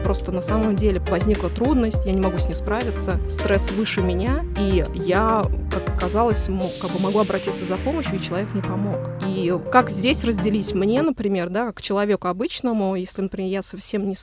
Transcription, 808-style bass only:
Already playing: C2
0.48 C2
0.77 D2
1.21 D2
1.65 D2
1.94 C2
2.38 C2
2.81 D2
3.10 D#2
3.98 D2
4.27 C2
5.14 C2
5.44 D2
5.87 D2
6.31 D2

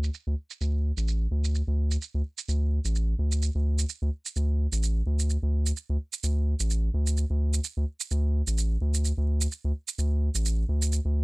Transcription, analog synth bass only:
0.27 D2
0.61 D2
0.97 A1
1.31 D2
1.68 D2
2.14 D2
2.48 D2
2.85 A1
3.19 D2
3.55 D2
4.02 D2
4.36 D2
4.72 A1
5.06 D2
5.43 D2
5.90 D2
6.24 D2
6.60 A1
6.94 D2
7.30 D2
7.77 D2
8.11 D2
8.47 A1
8.81 D2
9.18 D2
9.64 D2
9.98 D2
10.35 A1
10.69 D2
11.05 D2

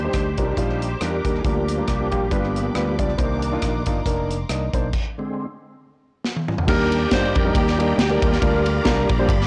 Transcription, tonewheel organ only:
Already playing: G4 C5
0.38 F3 G3 D4
1.02 D4 G4 A#4
1.39 G#4
1.44 F3 A#3 D4 G4
2.31 F3 B3 D4
3.18 D#3 A#3 D4
5.18 D3 G#3 C4
6.68 G4 D5 G5 A#5
8.42 F5
9.29 B5

